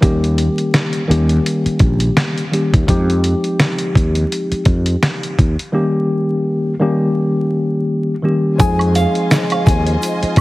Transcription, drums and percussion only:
0.02 kick, closed hi-hat
0.24 closed hi-hat
0.38 closed hi-hat
0.58 closed hi-hat
0.74 snare, closed hi-hat
0.93 closed hi-hat
1.11 closed hi-hat
1.29 closed hi-hat
1.46 closed hi-hat
1.66 closed hi-hat
1.79 kick, closed hi-hat
2.00 closed hi-hat
2.17 snare, closed hi-hat
2.38 closed hi-hat
2.53 closed hi-hat
2.74 kick, closed hi-hat
2.88 kick, closed hi-hat
3.10 closed hi-hat
3.24 closed hi-hat
3.44 closed hi-hat
3.60 snare, closed hi-hat
3.78 closed hi-hat
3.95 kick, closed hi-hat
4.15 closed hi-hat
4.32 closed hi-hat
4.52 closed hi-hat
4.65 kick, closed hi-hat
4.86 closed hi-hat
5.03 snare, closed hi-hat
5.23 closed hi-hat
5.39 kick, closed hi-hat
5.59 closed hi-hat
8.60 kick, closed hi-hat, shaker
8.79 closed hi-hat, high woodblock
8.95 closed hi-hat, shaker
9.15 closed hi-hat
9.31 snare, closed hi-hat, shaker
9.50 closed hi-hat, high woodblock
9.67 kick, closed hi-hat, shaker
9.87 closed hi-hat
10.02 closed hi-hat, shaker
10.23 closed hi-hat
10.36 kick, closed hi-hat

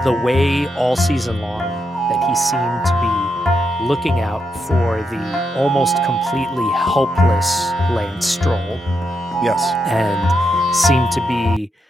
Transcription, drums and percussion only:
0.34 tabla tin, tabla ge
0.98 tabla na, tabla ge
1.29 tabla ge
1.60 tabla na
2.22 tabla tin
2.53 tabla na
2.84 tabla na, tabla ge
3.15 tabla te
3.46 tabla na, tabla ge
4.08 tabla tin, tabla ge
4.40 tabla na
4.55 tabla ke
4.71 tabla na, tabla ge
5.34 tabla na
5.95 tabla tin
6.26 tabla na
6.57 tabla te
6.72 tabla te
6.87 tabla ke
7.03 tabla te
7.18 tabla na, tabla ge
7.79 tabla tin, tabla ge
8.41 tabla na, tabla ge
8.71 tabla te
8.86 tabla ge
9.02 tabla te
9.32 tabla te
9.62 tabla tin
9.93 tabla na
10.23 tabla na, tabla ge
10.54 tabla te
10.84 tabla na, tabla ge
11.45 tabla tin, tabla ge

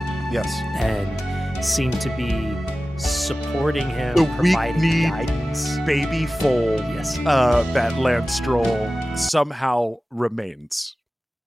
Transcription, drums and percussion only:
0.07 ride
0.44 ride
0.81 kick, ride
1.18 ride
1.55 ride
1.92 snare, ride
2.30 kick, ride
2.68 ride
3.05 kick, crash
3.43 ride
3.81 ride
4.17 snare, ride
4.54 ride
4.91 ride
5.28 kick, ride
5.65 ride
6.03 ride
6.40 snare, ride
6.78 ride
7.15 ride
7.52 kick, crash
7.90 ride
8.28 ride
8.65 snare, ride
9.02 ride

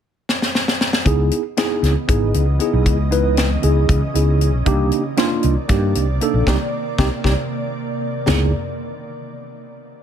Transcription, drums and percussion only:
0.29 snare
0.42 snare
0.55 snare
0.68 snare
0.81 snare
0.93 snare
1.06 kick, closed hi-hat
1.31 closed hi-hat
1.57 snare, closed hi-hat
1.84 snare, closed hi-hat
2.09 kick, closed hi-hat
2.34 closed hi-hat
2.60 closed hi-hat
2.86 kick, closed hi-hat
3.12 closed hi-hat
3.37 snare, closed hi-hat
3.63 closed hi-hat
3.89 kick, closed hi-hat
4.15 closed hi-hat
4.41 closed hi-hat
4.66 kick, closed hi-hat
4.92 closed hi-hat
5.17 snare, closed hi-hat
5.43 closed hi-hat
5.69 kick, snare, closed hi-hat
5.95 closed hi-hat
6.21 closed hi-hat
6.47 kick, snare
6.98 kick, snare
7.24 kick, snare
8.28 snare, floor tom, crash

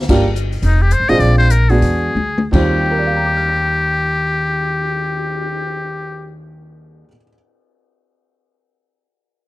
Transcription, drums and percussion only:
0.09 kick, crash
0.36 closed hi-hat
0.52 open hi-hat
0.62 kick, open hi-hat
0.91 closed hi-hat
1.09 open hi-hat
1.20 kick, open hi-hat
1.50 closed hi-hat
1.70 open hi-hat
1.82 kick, open hi-hat
2.17 high tom
2.38 high tom
2.53 kick, crash
2.76 cymbal swell

